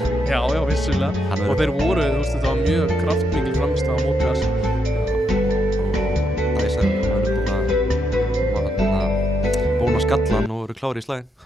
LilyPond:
<<
  \new Staff \with { instrumentName = "Vibraphone" } { \time 4/4 \key g \major \tempo 4 = 138 b'8 cis''4. r4 b'8 cis''8 | e''8 d''4 bes'4 a'4 g'8 | b'8 c''2 r8 d''8 a'8 | b'8 a'4 d''4 b'4 c''8~ |
c''8 g'4. r4 c''8 d''8 | e''8 d''4 b'4 a'4 g'8 | }
  \new Staff \with { instrumentName = "Nylon-string guitar" } { \time 4/4 \key g \major << { <a ees' aes'>4. <a dis' gis'>4 <a dis' gis'>4. | <d' f' a'>4. <d' f'>4 <d' f' a'>4 <c' fis' a'>8~ | <c' fis' a'>4. <c' fis' a'>4 <c' fis' a'>4. | <b fis' a'>4. <b fis' a'>4 <b fis' a'>4 <g c' e'>8~ |
<g c' e'>4. <c' fis' b'>4 <c' fis' b'>4. | <b fis' a'>4. <b fis' a'>4 <b fis' a'>4 <aes d'>8 | } \\ { b,2 fis2 | bes2 f2 | d2 a,2 | g2 d2 |
a,2 d2 | g2 d2 | } >> }
  \new Staff \with { instrumentName = "Fingered electric bass" } { \clef bass \time 4/4 \key g \major b,,2 fis,8 fis,4 b,,16 r16 | bes,,2 f,8 f,4 a,,16 r16 | d,2 a,,8 a,,4 a,,16 r16 | g,,2 d,8 d,4 e,16 r16 |
a,,2 d,8 a,,4 d,16 r16 | g,,2 d,8 d,4 g,,16 r16 | }
  \new DrumStaff \with { instrumentName = "Drums" } \drummode { \time 4/4 <hh bd>8 hh8 <hh ss>8 <hh bd>8 <hh bd ss>8 hh8 hh8 hh8 | <hh bd ss>8 hh8 hh8 <hh bd ss>8 <hh bd>8 hh8 <hh ss>8 <hh bd>8 | <hh bd>8 hh8 <hh ss>8 <hh bd>8 <hh bd ss>8 hh8 hh8 hh8 | <hh bd ss>8 hh8 hh8 <hh bd ss>8 <hh bd>8 hh8 <hh ss>8 <hh bd>8 |
<hh bd>8 hh8 <hh ss>8 <hh bd>8 <hh bd ss>8 hh8 hh8 hh8 | r4 r4 r4 r4 | }
>>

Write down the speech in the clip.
já, já, vissulega. Og þeir voru, þú veist, þetta var mjög kraftmikil framist á móti Arsenal. Já, og, og Dysarinn hann verður búin að að skallan og verður klári í slæðin